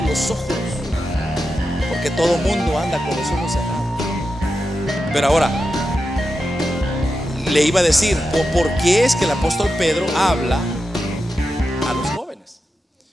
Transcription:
<<
  \new Staff \with { instrumentName = "Lead electric guitar" } { \time 4/4 \key g \dorian \tempo 4 = 138 c''2 r2 | c''16 ees''16 c''16 ees''16 f''16 ees''16 f''16 g''16 f''16 g''16 bes''16 g''16 bes''8 bes''8~ | bes''2~ bes''8 r8 ees''8 f''8 | g''8 bes''4 g''8 ees''8 c''8 c''4 |
r2. ees''8 ees''8 | g''8 bes''4 g''8 ees''8 c''8 bes'4 | r2. c'''8 bes''8 | }
  \new Staff \with { instrumentName = "Overdriven electric guitar" } { \clef bass \time 4/4 \key g \dorian c,8 c,8 bes,8 c,8 f,8 ees,4 f,8 | bes,4 c8 bes8 bes,8 d4 bes,8~ | bes,8 bes,8 g,8 bes,8 g,4 c8 d8 | c,4 ees,8 c8 c,8 f,4 c,8~ |
c,8 c,8 bes,8 c,8 f,8 ees,4 f,8 | bes,4 c8 bes8 bes,8 d4 bes,8~ | bes,8 bes,8 g,8 bes,8 d8 c4 d8 | }
  \new Staff \with { instrumentName = "Fingered electric bass" } { \clef bass \time 4/4 \key g \dorian c,,8 c,,8 bes,,8 c,,8 f,,8 ees,,4 f,,8 | bes,,4 c,8 bes,8 bes,,8 d,4 bes,,8~ | bes,,8 bes,,8 g,,8 bes,,8 g,,4 c,8 d,8 | c,,4 ees,,8 c,8 c,,8 f,,4 c,,8~ |
c,,8 c,,8 bes,,8 c,,8 f,,8 ees,,4 f,,8 | bes,,4 c,8 bes,8 bes,,8 d,4 bes,,8~ | bes,,8 bes,,8 g,,8 bes,,8 d,8 c,4 d,8 | }
  \new DrumStaff \with { instrumentName = "Drums" } \drummode { \time 4/4 <hho bd>4 <hho sn>8. sn16 <hho bd>8 bd8 <hho sn>8 bd8 | <hho bd>4 <hho sn>8 bd16 sn16 <hho bd>4 <hho sn>8 bd8 | <hho bd>4 <hho sn>4 <hho bd>4 sn16 tommh16 toml16 tomfh16 | <cymc hho bd>4 <hho sn>8 bd8 <hho bd>4 <hho sn>8 bd8 |
<hho bd>4 <hho sn>4 <hho bd>8 bd8 <hho sn>8 bd8 | <hho bd>4 <hho sn>8 bd8 <hho bd>4 <hho sn>8 bd8 | <hho bd>4 <hho sn>8. sn16 <hho bd>8 bd8 <hho sn>8 sn16 tomfh16 | }
>>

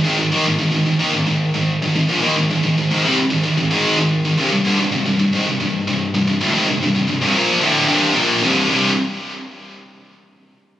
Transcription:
\new Staff \with { instrumentName = "Distorted electric guitar" } { \clef bass \time 4/4 \key c \minor \tempo 4 = 111 <aes, ees>16 <aes, ees>16 <ees bes>16 <aes, ees>16 <aes, ees>16 <aes, ees>16 <aes, ees>16 <ees bes>16 <aes, ees>16 <aes, ees>8 <aes, ees>8 <aes, ees>16 <aes, ees>16 <bes, f>16 | <ees bes>16 <aes, ees>16 <aes, ees>16 <aes, ees>16 <aes, ees>16 <aes, ees>16 <c g>16 r16 <aes, ees>16 <aes, ees>16 <aes, ees>16 <aes, ees aes>8 <aes, ees>8 <aes, ees>16 | <c, g,>16 <c, g,>16 <g, d>16 <c, g,>16 <c, g,>16 <c, g,>16 <c, g,>16 <aes, ees>16 <c, g,>16 <c, g,>8 <c, g,>8 <c, g,>16 <c, g,>16 <d, a,>16 | <aes, ees>16 <c, g,>16 <c, g,>16 <c, g,>16 <c, g,>16 <c, g,>16 <bes, f bes>8 <d, a, d>8 <c, g, c>8 <bes, f bes>8 <c, g, c>8 |
<c, g, c>8 r2. r8 | }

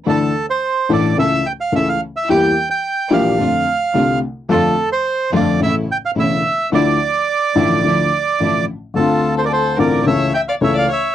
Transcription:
<<
  \new Staff \with { instrumentName = "Bandoneon" } { \time 4/4 \key d \minor \tempo 4 = 108 a'8. c''8. d''8 e''8 g''16 f''16 e''16 f''8 e''16 | g''8. g''8. f''2 r8 | a'8. c''8. d''8 e''8 g''16 f''16 e''4 | d''2.~ d''8 r8 |
a'8. c''32 d''32 c''8 d''8 e''8 g''16 f''16 e''16 f''16 e''8 | }
  \new Staff \with { instrumentName = "Violin" } { \time 4/4 \key d \minor r1 | r1 | r1 | r1 |
f'8. a'32 bes'32 a'8 bes'8 cis''8 e''16 d''16 cis''16 d''16 cis''8 | }
  \new Staff \with { instrumentName = "String section" } { \time 4/4 \key d \minor <d' e' a'>8 r4 <d' e' a'>8 <cis' e' a'>8 r8 <cis' e' a'>8 r8 | <bes e' g'>8 r4 <bes e' g'>8 <a d' f'>8 r8 <a d' f'>8 r8 | <f, a d' f'>8 r4 <f, a d' f'>8 <a cis' e'>8 r8 <a cis' e'>8 r8 | <f d' e'>8 r4 <f d' e'>8 <f d' e'>8 r8 <f d' e'>8 r8 |
r1 | }
  \new Staff \with { instrumentName = "Upright piano" } { \clef bass \time 4/4 \key d \minor <d, d e a d' a'>8 r4 <a,, a, e a d' a'>8 <cis, cis e a cis' a'>8 r8 <cis, cis e a cis' a'>8 r8 | <e, e g bes g'>8 r4 <bes,, bes, e g bes g'>8 <f, d f a c' f'>8 r8 <c, c d a c' f'>8 r8 | <f, d f a f'>8 r4 <f, d f a f'>8 <a,, a, cis e a e'>8 r8 <e,, e, cis e a e'>8 r8 | <d, d f a e'>8 r4 <a,, a, d f a e'>8 <d, d f a e'>8 r8 <a,, a, d f a e'>8 r8 |
<d, d a c' f'>4. <a,, a, d a c' f'>8 <cis, cis e a cis' a'>8 r8 <cis, cis e a cis' a'>8 r8 | }
>>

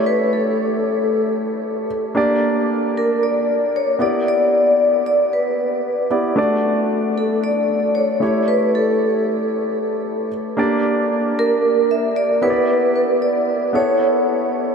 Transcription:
<<
  \new Staff \with { instrumentName = "Vibraphone" } { \time 4/4 \key a \mixolydian \tempo 4 = 114 b'8 a'2 r4. | r4. bes'8 d''4 cis''8 d''8 | d''4. d''8 b'4. r8 | r4. a'8 d''4 cis''4 |
b'8 a'2 r4. | r4. bes'4 e''8 d''8 b'8~ | b'8 b'8 d''4 cis''4. r8 | }
  \new Staff \with { instrumentName = "Grand piano" } { \time 4/4 \key a \mixolydian <a e' g' cis''>2.~ <a e' g' cis''>8 r8 | <bes d' g' d''>2.~ <bes d' g' d''>8 <b e' g' d''>8~ | <b e' g' d''>2.~ <b e' g' d''>8 <b e' g' d''>8 | <a d' fis' d''>2.~ <a d' fis' d''>8 <a e' g' cis''>8~ |
<a e' g' cis''>2.~ <a e' g' cis''>8 r8 | <bes d' g' d''>2.~ <bes d' g' d''>8 <b e' g' cis'' d''>8~ | <b e' g' cis'' d''>2 <b e' a' cis''>2 | }
>>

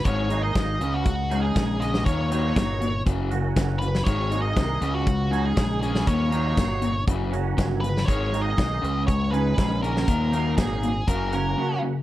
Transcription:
<<
  \new Staff \with { instrumentName = "Lead electric guitar" } { \time 4/4 \key des \mixolydian \tempo 4 = 120 des''8. ees''4 ges'4 aes'8. ees''8 | des''2 r4. ces''8 | des''8. ees''4 ges'4 aes'8. aes'8 | des''2 r4. ces''8 |
des''8. ees''4~ ees''16 des''8 ces''4 bes'8~ | bes'4 aes'4 bes'4. r8 | }
  \new Staff \with { instrumentName = "Overdriven electric guitar" } { \time 4/4 \key des \mixolydian r8 <ees aes bes ees'>8 <ees aes bes ees'>8 r4 <aes des' ees' aes'>8 <aes des' ees' aes'>8 r8 | r8 <ees ges bes ees'>8 <ees ges bes ees'>8 r4 <ges bes des' ges'>8 <ges bes des' ges'>8 r8 | r8 <ees aes bes ees'>8 <ees aes bes ees'>8 r4 <aes des' ees' aes'>8 <aes des' ees' aes'>8 r8 | r8 <ees ges bes ees'>8 <ees ges bes ees'>8 r4 <ges bes des' ges'>8 <ges bes des' ges'>8 r8 |
r8 <ees aes bes ees'>8 <ees aes bes ees'>8 r4 <aes des' ees' aes'>8 <aes des' ees' aes'>8 r8 | r8 <ees ges bes ees'>8 <ees ges bes ees'>8 r4 <ges bes des' ges'>8 <ges bes des' ges'>8 r8 | }
  \new Staff \with { instrumentName = "Overdriven electric guitar" } { \clef bass \time 4/4 \key des \mixolydian <aes, ees aes>8 <aes, ees>8 <aes, ees>8 <des aes des'>8 <des aes>8 <des aes>8 <des aes>8 <des aes des'>8 | <ees, bes, ees>8 <ees, bes, ees>8 <ees, bes,>8 <ees, bes,>8 <ges, des ges>8 <ges, des>8 <ges, des>8 <ges, des>8 | <aes, ees aes>8 <aes, ees>8 <aes, ees>8 <des aes des'>8 <des aes>8 <des aes>8 <des aes>8 <des aes des'>8 | <ees, bes, ees>8 <ees, bes, ees>8 <ees, bes,>8 <ees, bes,>8 <ges, des ges>8 <ges, des>8 <ges, des>8 <ges, des>8 |
<aes, ees aes>8 <aes, ees>8 <aes, ees>8 <des aes des'>8 <des aes>8 <des aes>8 <des aes>8 <des aes des'>8 | <ees, bes, ees>8 <ees, bes, ees>8 <ees, bes,>8 <ees, bes,>8 <ges, des ges>8 <ges, des>8 <ges, des>8 <ges, des>8 | }
  \new Staff \with { instrumentName = "Fingered electric bass" } { \clef bass \time 4/4 \key des \mixolydian aes,,4 aes,,8 des,4. bes,,4 | ees,4 g,,4 ges,,4 ges,,4 | aes,,4 c,8 des,4. bes,,4 | ees,4 g,,4 ges,,4 g,,4 |
aes,,4 ces,8 des,4. bes,,4 | ees,4 aes,,4 ges,,4 r4 | }
  \new DrumStaff \with { instrumentName = "Drums" } \drummode { \time 4/4 <hh bd>8 hh8 <hh bd sn>8 hh8 <hh bd>8 hh8 <hh bd sn>8 <hh sn>16 sn16 | <hh bd>8 hh8 <hh bd sn>8 hh8 <hh bd>8 hh8 <hh bd sn>8 hh16 sn16 | <hh bd>8 hh8 <hh bd sn>8 hh8 <hh bd>8 hh8 <hh bd sn>8 hh16 sn16 | <hh bd>8 hh8 <hh bd sn>8 hh8 <hh bd>8 hh8 <hh bd sn>8 hh16 sn16 |
<hh bd>8 hh8 <hh bd sn>8 hh8 <hh bd>8 hh8 <hh bd sn>8 hh16 sn16 | <hh bd>8 hh8 <hh bd sn>8 hh8 <hh bd>8 hh8 r4 | }
>>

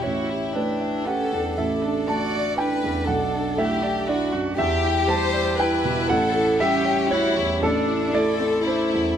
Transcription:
<<
  \new Staff \with { instrumentName = "Violin section" } { \time 3/4 \key d \mixolydian \tempo 4 = 118 e'4 d'4 a'4 | a'4 d''4 b'4 | a'4 g'4 fis'8 r8 | g'4 c''4 b'4 |
a'4 g'4 e'4 | d'4 a'4 e'4 | }
  \new Staff \with { instrumentName = "Harmonium" } { \time 3/4 \key d \mixolydian << { e''2. | d''2.~ | d''2.~ | d''2. |
cis''2. | d''2. | } \\ { g'2. | d'2.~ | d'2. | e'2.~ |
e'2.~ | e'2. | } >> }
  \new Staff \with { instrumentName = "Harmonium" } { \time 3/4 \key d \mixolydian a2.~ | a2.~ | a2. | g2.~ |
g2. | a2. | }
  \new Staff \with { instrumentName = "Cello" } { \time 3/4 \key d \mixolydian fis'8 e'4. cis'8 d'8 | e'8 d'8 fis'4 e'4 | d'4 e'8 d'8 e'8 fis'8 | g'2 e'4~ |
e'4 cis'4 fis'8 e'8 | d'4 e'8 c'8 d'8 e'8 | }
  \new Staff \with { instrumentName = "Grand piano" } { \time 3/4 \key d \mixolydian cis''4 b'4 fis''4 | e''4 a''4 g''4 | fis''4 e''4 d''8 r8 | e''4 a''4 g''4 |
fis''4 e''4 cis''4 | a'4 d''4 c''4 | }
  \new Staff \with { instrumentName = "Grand piano" } { \time 3/4 \key d \mixolydian a,,8 g'8 a8 e''8 g'8 e,8 | a,,8 d'8 a8 d''8 d'8 e,8 | b,,8 d'8 a8 d''8 d'8 fis,8 | e,8 e'8 g8 d''8 e'8 b,8 |
a,,8 e'8 g8 cis''8 e'8 e,8 | a,,8 e'8 a8 d''8 e'8 e,8 | }
>>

